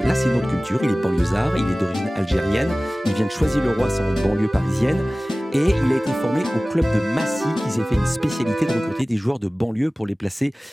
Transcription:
<<
  \new Staff \with { instrumentName = "Accordion" } { \time 3/4 \key c \major \tempo 4 = 160 <c'' e''>4 <a' d''>8 <a' c''>8 <g' b'>4 | <a' cis''>4 <cis'' e''>4 <e'' g''>16 <d'' f''>8. | <c'' e''>4 <a' d''>4 <f' b'>4 | <g' c''>4 <b' e''>4 <b' d''>8 <g' b'>8 |
<g' c''>4. <e' g'>8 <e' a'>8 <g' b'>8 | \key a \minor <a' c''>4 <a' d''>4 <a' c''>8 <b' d''>8 | <c'' e''>4. <e' g'>8 <e' a'>8 <g' b'>8 | \tuplet 3/2 { <gis' c''>8. c''16 <gis' b'>8~ <gis' b'>8 <b' d''>4 } <b' e''>8 <b' d''>8 | }
  \new Staff \with { instrumentName = "Clarinet" } { \time 3/4 \key c \major g'4 a'4 g'4 | a'2~ a'8 r8 | g'4 f'2 | a'4 g'2 |
e'4 g'4. r8 | \key a \minor e'4 d'4 e'4~ | e'4 d'4 c'4 | e'2. | }
  \new Staff \with { instrumentName = "Hollow-body jazz guitar" } { \time 3/4 \key c \major r4 <a c' e' g'>8 r8 <a c' e' g'>8 r8 | r4 <a cis' e' g'>8 r8 <a cis' e' g'>8 r8 | r4 <a c' d' f'>8 r8 <a c' d' f'>8 r8 | <g c' d' f'>4 <g b d' f'>8 r8 <g b d' f'>8 r8 |
r4 <g b c' e'>8 r8 <g b c' e'>8 r8 | \key a \minor r4 <g a c' e'>8 r8 <g a c' e'>8 r8 | r4 <g a c' e'>8 r8 <g a c' e'>8 r8 | r4 <e gis b e'>8 r8 <e gis b e'>8 r8 | }
  \new Staff \with { instrumentName = "Upright bass" } { \clef bass \time 3/4 \key c \major c,2 r4 | a,,2 r4 | d,2 r4 | g,,4 g,,2 |
c,2 r4 | \key a \minor a,,8 r2 r8 | a,,8 r2 r8 | e,,8 r2 r8 | }
  \new DrumStaff \with { instrumentName = "Drums" } \drummode { \time 3/4 r4 r4 r4 | <bd cymr>4 cymr4 <cymr sn>4 | <bd cymr>8 cymr8 cymr4 <cymr sn>4 | <bd cymr>4 cymr4 <cymr sn>4 |
<bd cymr>8 cymr8 cymr4 <cymr sn>4 | <hh bd>4 <hh sn>4 <hh sn>4 | <hh bd>4 <hh sn>4 <hh sn>4 | <hh bd>4 <hh sn>4 <hh sn>4 | }
>>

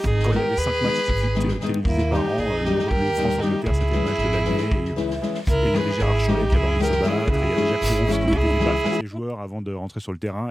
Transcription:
<<
  \new Staff \with { instrumentName = "Alto saxophone" } { \time 7/8 \tempo 4 = 116 gis'8 ais'8 b'2 r8 | e'8 g'8 gis'8 g'8 ais'4 g'8 | gis'2. r8 | ais'8 b'8 gis'8 g'8 gis'8 ais'8 gis'8 |
gis'4. e'8 gis'4. | }
  \new Staff \with { instrumentName = "Violin" } { \time 7/8 dis'8 g'8 gis'2 r8 | ais8 dis'8 dis'8 dis'8 g'4 dis'8 | e'2. r8 | e'8 gis'8 e'8 dis'8 e'8 g'8 e'8 |
e'4. cis'8 e'4. | }
  \new Staff \with { instrumentName = "Nylon-string guitar" } { \time 7/8 r8 <dis gis b dis'>8 r8 <dis gis b dis'>8 r8 <dis gis b dis'>8 <dis gis b dis'>8 | r8 <dis g ais dis'>8 r8 <dis g ais dis'>8 r8 <dis g ais dis'>8 <dis g ais dis'>8 | r8 <e gis cis' e'>8 r8 <e gis cis' e'>8 r8 <e gis cis' e'>8 <e gis cis' e'>8 | r8 <e gis cis' e' gis'>8 r8 <e gis cis' e' gis'>8 r8 <e gis cis' e' gis'>8 <e gis cis' e' gis'>8 |
r8 <e gis cis' e' gis'>8 r8 <e gis cis' e' gis'>8 r8 <e gis cis' e' gis'>8 <e gis cis' e' gis'>8 | }
  \new Staff \with { instrumentName = "Upright bass" } { \clef bass \time 7/8 gis,,4 dis,4 gis,,4. | dis,4 ais,,4 dis,4. | cis,4 gis,,4 cis,4. | cis,8 r8 gis,,4 cis,4. |
cis,8 r8 gis,,4 cis,4. | }
  \new DrumStaff \with { instrumentName = "Drums" } \drummode { \time 7/8 bd16 sn16 sn8 sn8. sn16 bd16 sn16 sn16 sn16 sn8 | bd16 sn16 sn8 sn8 sn16 sn16 bd16 sn16 sn16 sn16 sn8 | bd16 sn16 sn16 sn16 sn16 sn16 sn16 sn16 bd16 sn16 sn16 sn16 sn16 sn16 | bd8 sn8 sn8 sn8 bd8 sn16 sn16 sn8 |
bd8 sn8 sn16 sn16 sn8 bd8 sn8 sn8 | }
>>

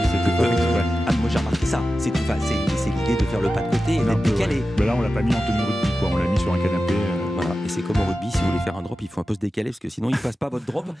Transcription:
<<
  \new Staff \with { instrumentName = "Resonator guitar played with a steel bar" } { \time 3/4 \key f \major \tempo 4 = 114 r2. | r2. | r8 g''16 f''16 g''16 f''16 d''4 r8 | r2. |
r2. | r2. | }
  \new Staff \with { instrumentName = "Fiddle" } { \time 3/4 \key f \major f''2~ f''8 r8 | r4 e''8 d''8 c''8 bes'8~ | bes'8 r2 r8 | r4 f''8 d''4 c''8~ |
c''2 r4 | f''16 r8 f''8 r4. r16 | }
  \new Staff \with { instrumentName = "Steel-string acoustic guitar" } { \time 3/4 \key f \major <f c' f' a'>4 <c' f' a'>4 <f c' f' a'>8 <c' f' a'>8 | <c g c' e' g'>4 <g c' e' g'>8 <c' e' g'>8 <g c' e' g'>4 | <bes, d f bes d' bes'>4 <f bes d' bes'>8 <f bes d' bes'>8 <f bes d' bes'>4 | <c g bes f' g'>4 <g bes f' g'>8 <bes f' g'>8 <g bes e' g'>4 |
<f c' f' a'>4 <f c' f' a'>4 <f c' f' a'>4 | <f c' f' a'>16 r8 <f c' f' a'>8 r4. r16 | }
  \new Staff \with { instrumentName = "Fingered electric bass" } { \clef bass \time 3/4 \key f \major f,4 e,4 d,4 | c,4 d,4 c,4 | bes,,4 a,,4 bes,,4 | c,2 c,4 |
f,2. | f,,16 r8 f,,8 r4. r16 | }
  \new DrumStaff \with { instrumentName = "Drums" } \drummode { \time 3/4 <bd cymr>4 cymr4 \tuplet 3/2 { <cymr sn>16 r16 r16 sn16 r16 sn16 } | <bd cymr>4 <cymr sn>4 <cymr sn>4 | <bd cymr>4 <cymr sn>4 <cymr sn>8 cymr8 | <bd cymr>4 <cymr sn>4 <cymr sn>4 |
<bd cymr>4 <cymr ss>4 <cymr ss>8 cymr8 | <bd cymr>8. <bd cymr>16 r4 r4 | }
>>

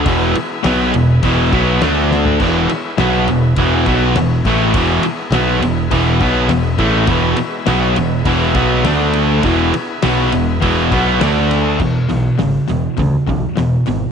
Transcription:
<<
  \new Staff \with { instrumentName = "Tonewheel organ" } { \time 4/4 \key e \mixolydian \tempo 4 = 102 <b e' gis'>2. <a d' a'>4 | <b e' gis'>1 | <b e' gis'>1 | <gis b e'>2. <a d' a'>4 |
<b e' gis'>2. <a d' a'>4 | r1 | }
  \new Staff \with { instrumentName = "Overdriven electric guitar" } { \clef bass \time 4/4 \key e \mixolydian <e, b, e>8 r8 <b, fis b>8 <e, b,>8 <e, b, e>8 <b, fis b>8 <d a d'>4 | <e, b, e>8 r8 <b, fis b>8 <e, b,>8 <e, b, e>8 <b, fis b>8 <e, b,>8 <a, e a>8 | <e, b, e>8 r8 <b, fis b>8 <e, b,>8 <e, b, e>8 <b, fis b>8 <e, b,>8 <a, e a>8 | <e, b, e>8 r8 <b, fis b>8 <e, b,>8 <e, b, e>8 <b, fis b>8 <d a d'>4 |
<e, b, e>8 r8 <b, fis b>8 <e, b,>8 <e, b, e>8 <b, fis b>8 <d a d'>4 | <e, b,>8 <e, b,>8 <e, cis>8 <e, b,>8 <e, cis>8 <e, cis>8 <e, b,>8 <e, b,>8 | }
  \new Staff \with { instrumentName = "Overdriven electric guitar" } { \clef bass \time 4/4 \key e \mixolydian <e, b, e>8 r8 <b, fis b>8 <e, b,>8 <e, b, e>8 <b, fis b>8 <d a d'>4 | <e, b, e>8 r8 <b, fis b>8 <e, b,>8 <e, b, e>8 <b, fis b>8 <e, b,>8 <a, e a>8 | <e, b, e>8 r8 <b, fis b>8 <e, b,>8 <e, b, e>8 <b, fis b>8 <e, b,>8 <a, e a>8 | <e, b, e>8 r8 <b, fis b>8 <e, b,>8 <e, b, e>8 <b, fis b>8 <d a d'>4 |
<e, b, e>8 r8 <b, fis b>8 <e, b,>8 <e, b, e>8 <b, fis b>8 <d a d'>4 | <e, b,>8 <e, b,>8 <e, cis>8 <e, b,>8 <e, cis>8 <e, cis>8 <e, b,>8 <e, b,>8 | }
  \new Staff \with { instrumentName = "Picked electric bass" } { \clef bass \time 4/4 \key e \mixolydian e,,8 r8 b,,8 e,,8 e,,8 b,,8 d,4 | e,,8 r8 b,,8 e,,8 e,,8 b,,8 e,,8 a,,8 | e,,8 r8 b,,8 e,,8 e,,8 b,,8 e,,8 a,,8 | e,,8 r8 b,,8 e,,8 e,,8 b,,8 d,4 |
e,,8 r8 b,,8 e,,8 e,,8 b,,8 d,4 | e,,8 b,,8 gis,,8 e,,8 d,8 b,,8 e,,8 gis,,8 | }
  \new DrumStaff \with { instrumentName = "Drums" } \drummode { \time 4/4 <bd cymr>8 cymr8 <cymr sn>8 cymr8 <bd cymr>8 <bd cymr>8 <cymr sn>8 sn16 tomfh16 | <cymc bd>8 cymr8 <cymr sn>8 cymr8 <bd cymr>8 <bd cymr>8 <cymr sn>8 <bd cymr sn>8 | <bd cymr>8 cymr8 <cymr sn>8 cymr8 <bd cymr>8 <bd cymr>8 <cymr sn>8 <bd cymr>8 | <bd cymr>8 cymr8 <cymr sn>8 cymr8 <bd cymr>8 <bd cymr>8 <cymr sn>8 cymr8 |
<bd cymr>8 cymr8 <cymr sn>8 cymr8 <bd cymr>8 <bd cymr>8 <cymr sn>8 <cymr sn>8 | <cymc bd>8 hho8 <hho sn>8 hho8 <hho bd>8 <hho bd>8 <hho sn>8 hho8 | }
>>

